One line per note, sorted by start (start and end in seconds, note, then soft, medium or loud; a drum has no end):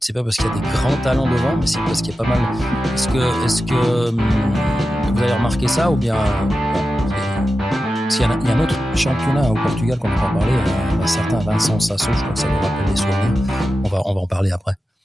0.39 0.51 A1 medium
0.39 0.50 A2 medium
0.39 0.51 E3 medium
0.39 kick loud
0.39 closed hi-hat medium
0.51 0.64 A1 medium
0.51 0.62 A2 medium
0.51 0.63 E3 medium
0.62 1.10 C2 medium
0.62 1.11 C3 medium
0.62 1.12 G3 medium
0.62 1.12 C4 loud
0.62 closed hi-hat medium
0.76 kick medium
0.89 snare loud
0.89 closed hi-hat loud
1.13 1.24 A1 medium
1.13 1.25 A2 medium
1.13 1.24 E3 medium
1.13 kick loud
1.13 closed hi-hat medium
1.25 1.48 E2 medium
1.25 1.48 E3 medium
1.25 1.49 B3 medium
1.25 1.49 E4 medium
1.37 closed hi-hat loud
1.49 1.73 A1 medium
1.49 1.69 A2 medium
1.49 1.69 E3 medium
1.62 kick medium
1.62 closed hi-hat medium
1.74 1.86 A1 medium
1.74 1.85 A2 medium
1.74 1.85 E3 medium
1.86 2.09 A1 medium
1.86 2.05 A2 medium
1.86 2.06 E3 medium
1.86 snare loud
1.86 closed hi-hat medium
2.11 snare soft
2.11 closed hi-hat medium
2.23 2.34 C2 medium
2.23 2.35 C3 medium
2.23 2.35 G3 medium
2.34 2.46 A1 medium
2.34 2.47 A2 medium
2.34 2.47 E3 loud
2.34 kick loud
2.34 closed hi-hat medium
2.48 2.59 A1 medium
2.48 2.60 A2 medium
2.48 2.60 E3 medium
2.59 3.05 C2 medium
2.59 3.08 C3 medium
2.59 3.08 G3 medium
2.59 3.09 C4 medium
2.59 kick medium
2.59 closed hi-hat medium
2.84 snare loud
2.84 closed hi-hat loud
3.08 3.20 A1 medium
3.08 3.20 A2 medium
3.08 3.19 E3 medium
3.08 kick loud
3.08 closed hi-hat medium
3.20 3.43 E2 medium
3.20 3.44 E3 medium
3.20 3.44 B3 medium
3.20 3.44 E4 medium
3.33 closed hi-hat loud
3.45 3.68 A1 medium
3.45 3.65 A2 medium
3.45 3.65 E3 medium
3.58 closed hi-hat medium
3.70 3.81 A1 medium
3.70 3.81 A2 medium
3.70 3.81 E3 medium
3.82 4.04 A1 medium
3.82 4.01 A2 medium
3.82 4.02 E3 medium
3.82 snare loud
3.82 closed hi-hat medium
4.06 closed hi-hat medium
4.18 4.29 C2 medium
4.18 4.30 C3 medium
4.18 4.30 G3 medium
4.30 4.42 C2 medium
4.30 4.42 C3 medium
4.30 4.42 G3 loud
4.30 kick loud
4.30 closed hi-hat medium
4.43 4.54 C2 medium
4.43 4.54 C3 medium
4.43 4.54 G3 medium
4.54 5.00 D2 medium
4.54 5.03 D3 medium
4.54 5.03 A3 medium
4.54 5.03 D4 loud
4.54 closed hi-hat medium
4.67 kick medium
4.79 snare loud
4.79 closed hi-hat medium
5.03 5.15 C2 medium
5.03 5.16 C3 medium
5.03 5.15 G3 medium
5.03 kick loud
5.03 closed hi-hat medium
5.16 5.39 G2 medium
5.16 5.40 G3 medium
5.16 5.40 D4 medium
5.16 5.40 G4 medium
5.28 closed hi-hat loud
5.40 5.63 C2 medium
5.40 5.60 C3 medium
5.40 5.60 G3 medium
5.52 kick medium
5.52 closed hi-hat medium
5.65 5.76 C2 medium
5.65 5.76 C3 medium
5.65 5.77 G3 loud
5.76 6.00 C2 medium
5.76 5.97 C3 medium
5.76 5.97 G3 medium
5.76 snare loud
5.76 closed hi-hat medium
6.01 snare soft
6.01 closed hi-hat medium
6.13 6.25 D2 medium
6.13 6.25 D3 medium
6.13 6.25 A3 loud
6.25 6.37 C2 medium
6.25 6.37 C3 medium
6.25 6.37 G3 loud
6.25 kick loud
6.25 closed hi-hat medium
6.38 6.49 C2 medium
6.38 6.50 C3 medium
6.38 6.51 G3 medium
6.50 6.95 D2 medium
6.50 6.98 D3 medium
6.50 6.99 A3 medium
6.50 6.99 D4 loud
6.50 kick medium
6.50 closed hi-hat medium
6.75 snare loud
6.75 closed hi-hat medium
6.99 7.10 C2 medium
6.99 7.11 C3 medium
6.99 7.09 G3 medium
6.99 kick loud
6.99 closed hi-hat medium
7.11 7.34 G2 medium
7.11 7.34 G3 medium
7.11 7.35 D4 medium
7.11 7.35 G4 medium
7.22 closed hi-hat medium
7.35 7.58 C2 medium
7.35 7.55 C3 medium
7.35 7.55 G3 medium
7.47 closed hi-hat medium
7.59 7.70 G2 medium
7.59 7.71 G3 medium
7.59 7.72 D4 loud
7.71 7.83 C3 medium
7.71 7.83 C4 medium
7.71 7.84 G4 loud
7.71 snare loud
7.71 closed hi-hat medium
7.83 8.18 A2 medium
7.83 8.21 A3 medium
7.83 8.21 E4 medium
7.83 8.21 A4 medium
7.96 closed hi-hat medium
8.20 8.31 A1 medium
8.20 8.31 A2 medium
8.20 8.32 E3 medium
8.20 kick loud
8.20 closed hi-hat medium
8.32 8.44 A1 medium
8.32 8.44 A2 medium
8.32 8.45 E3 medium
8.44 8.91 C2 loud
8.44 8.93 C3 medium
8.44 8.93 G3 medium
8.44 8.94 C4 loud
8.44 closed hi-hat medium
8.58 kick medium
8.70 snare loud
8.70 closed hi-hat medium
8.93 9.06 A1 medium
8.93 9.05 A2 medium
8.93 9.04 E3 medium
8.93 kick loud
8.93 closed hi-hat medium
9.06 9.29 E2 medium
9.06 9.30 E3 medium
9.06 9.30 B3 medium
9.06 9.31 E4 medium
9.19 closed hi-hat medium
9.31 9.54 A1 medium
9.31 9.50 A2 medium
9.31 9.51 E3 medium
9.43 kick medium
9.43 closed hi-hat medium
9.56 9.67 A1 medium
9.56 9.67 A2 medium
9.56 9.67 E3 medium
9.67 9.91 A1 medium
9.67 9.88 A2 medium
9.67 9.88 E3 medium
9.67 snare loud
9.67 closed hi-hat medium
9.92 closed hi-hat medium
10.05 10.16 C2 medium
10.05 10.16 C3 medium
10.05 10.17 G3 medium
10.16 10.28 A1 medium
10.16 10.28 A2 medium
10.16 10.28 E3 loud
10.16 kick loud
10.16 closed hi-hat medium
10.29 10.41 A1 medium
10.29 10.41 A2 medium
10.29 10.41 E3 medium
10.41 10.87 C2 loud
10.41 10.89 C3 medium
10.41 10.90 G3 medium
10.41 10.90 C4 loud
10.41 kick medium
10.41 closed hi-hat medium
10.66 snare loud
10.66 closed hi-hat loud
10.90 11.02 A1 medium
10.90 11.01 A2 medium
10.90 11.00 E3 medium
10.90 kick loud
10.90 closed hi-hat medium
11.01 11.26 E2 medium
11.01 11.26 E3 medium
11.01 11.26 B3 medium
11.01 11.26 E4 medium
11.15 closed hi-hat loud
11.27 11.51 A1 medium
11.27 11.47 A2 medium
11.27 11.47 E3 medium
11.40 closed hi-hat medium
11.51 11.64 A1 medium
11.51 11.63 A2 medium
11.51 11.63 E3 loud
11.64 11.87 A1 medium
11.64 11.84 A2 medium
11.64 11.84 E3 medium
11.64 snare loud
11.64 closed hi-hat medium
11.88 snare soft
11.88 closed hi-hat medium
12.00 12.13 C2 medium
12.00 12.11 C3 medium
12.00 12.12 G3 medium
12.12 12.24 C2 medium
12.12 12.24 C3 medium
12.12 12.25 G3 loud
12.12 kick loud
12.12 closed hi-hat medium
12.26 12.37 C2 medium
12.26 12.37 C3 medium
12.26 12.37 G3 medium
12.37 12.84 D2 loud
12.37 12.86 D3 medium
12.37 12.86 A3 medium
12.37 12.86 D4 loud
12.37 closed hi-hat medium
12.50 kick medium
12.62 snare loud
12.62 closed hi-hat medium
12.87 12.98 C2 medium
12.87 12.99 C3 medium
12.87 12.97 G3 medium
12.87 kick loud
12.87 closed hi-hat medium
12.98 13.22 G2 medium
12.98 13.22 G3 medium
12.98 13.22 D4 medium
12.98 13.23 G4 loud
13.12 closed hi-hat medium
13.23 13.47 C2 medium
13.23 13.43 C3 medium
13.23 13.43 G3 medium
13.36 kick medium
13.36 closed hi-hat medium
13.48 13.60 C2 medium
13.48 13.59 C3 medium
13.48 13.59 G3 medium
13.60 13.83 C2 medium
13.60 13.80 C3 medium
13.60 13.80 G3 medium
13.60 snare loud
13.60 closed hi-hat medium
13.85 snare soft
13.85 closed hi-hat medium